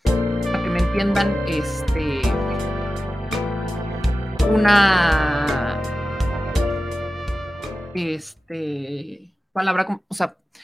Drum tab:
HH |xxxxxx|xxxxxx|xxxxxx|xxxxxx|
SD |---r--|---r--|---r--|---r--|
BD |o-o--o|o----o|o-o--o|o-o--o|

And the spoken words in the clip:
para que me entiendan, este, una este, palabra, o sea,